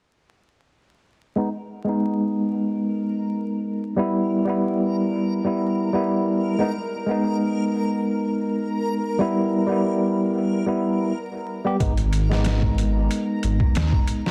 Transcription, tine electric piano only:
1.36 G#3 B3 D#4
1.84 G#3 B3
1.89 D#4
3.97 G3 B3 E4
4.45 G3 B3
4.50 E4
5.44 G3 B3 E4
5.93 G3 B3 E4
6.59 G#3 B3 D#4
7.06 G#3 B3
7.11 D#4
9.19 G3 B3 E4
9.67 G3 B3
9.72 E4
10.66 G3 B3 E4
11.64 G3 B3 G4
11.80 G#3 B3 D#4
12.29 G#3 B3
12.34 D#4

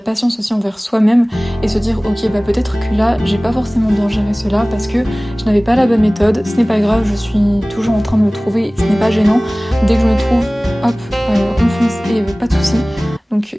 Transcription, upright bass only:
1.32 F1
2.02 C2
2.26 C2
2.49 C2
3.18 F1
3.88 C2
4.12 C2
4.35 C2
5.05 A#1
5.75 F2
5.98 F2
6.21 F2
6.91 A#1
7.62 A#1
7.85 C2
8.08 G2
8.78 F2
9.25 F2
9.71 C2
10.41 C2
10.64 A#1
11.10 A#1
11.57 F2
12.27 A#1
12.50 D2
12.96 D2

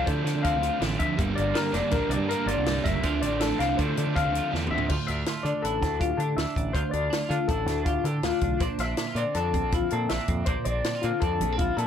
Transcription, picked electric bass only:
0.08 D3
0.25 D3
0.36 D3
0.54 D2
0.81 A1
1.19 G1
1.38 G1
1.73 F1
1.93 A#1
2.09 C2
2.18 G2
2.46 G1
2.57 C2
2.86 G1
2.94 C#2
3.04 D2
3.23 A1
3.59 C2
3.79 D3
3.98 D3
4.07 D3
4.25 D2
4.54 E2
4.71 D2
4.90 D2
5.09 D2
5.45 D3
5.64 A1
5.82 D2
6.18 D3
6.37 D2
6.56 A1
6.75 D2
6.93 D2
7.30 D3
7.49 A1
7.66 D2
8.04 D3
8.23 D2
8.42 B1
8.60 A#1
8.78 A#1
9.15 A#2
9.35 F2
9.54 A#1
9.93 A#2
10.11 A#1
10.28 F2
10.48 A#1
10.66 A#1
11.04 A#2
11.22 F2
11.40 A#1
11.77 A#2

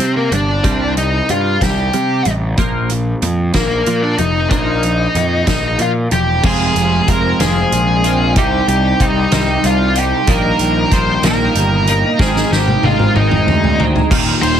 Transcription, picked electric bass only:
0.00 C3
0.31 G1
0.64 C2
1.29 G2
1.61 C2
1.93 C3
2.26 A1
2.58 A#1
3.22 F2
3.54 A#1
3.86 A#2
4.18 F1
4.51 A#1
5.14 F2
5.47 A#1
5.79 A#2
6.11 E1
6.44 F1
6.75 F1
7.08 F1
7.39 F1
7.72 A#1
8.36 C2
8.68 C2
9.00 C2
9.32 C2
9.63 C2
10.27 A#1
10.59 A#1
10.91 A#1
11.22 A#1
11.55 G1
12.19 G#1
12.51 G#1
12.83 G#1
13.14 G#1
13.46 D2
14.11 D#1
14.42 D#1

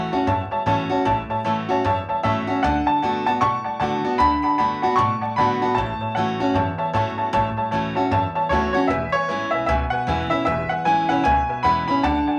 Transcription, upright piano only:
Already playing: F#5
2.23 E5
2.63 F#5
2.87 A5
3.26 A5
3.41 C#6
3.80 A5
4.18 B5
4.43 B5
4.58 B5
4.96 C#6
5.36 B5
5.75 A5
6.15 F#5
8.49 C#5
8.73 C#5
8.87 E5
9.12 C#5
9.51 E5
9.66 E5
9.90 F#5
10.30 E5
10.45 E5
10.69 F#5
10.85 G#5
11.09 F#5
11.24 G#5
11.63 B5
11.88 B5
12.03 A5

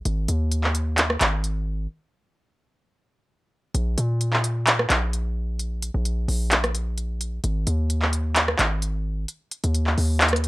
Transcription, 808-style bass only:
0.05 G#1
0.28 D#2
1.21 G#1
3.75 A#1
3.98 A#2
4.90 A#1
5.94 A#1
6.28 A#1
7.44 G#1
7.67 D#2
8.59 G#1
9.64 D#2
9.98 D#2

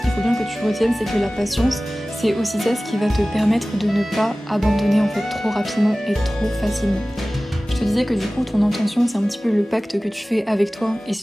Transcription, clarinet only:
0.04 F#5
0.55 D5
0.83 A5
1.07 F#5
1.51 C#5
1.60 D5
2.09 E5
2.60 F#5
2.92 F#5
2.98 G#5
3.88 E5
4.63 D5
5.14 F#5
5.65 E5
5.93 D5
6.17 C#5
9.21 C#5
9.73 E5
10.00 D5
10.23 C#5
10.50 C#5
10.73 D5

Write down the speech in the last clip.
qu'il faut bien que tu retiennes, c'est que la patience, c'est aussi ça ce qui va te permettre de ne pas abandonner en fait trop rapidement et trop facilement. Je te disais que du coup, ton intention, c'est un petit peu le pacte que tu fais avec toi et si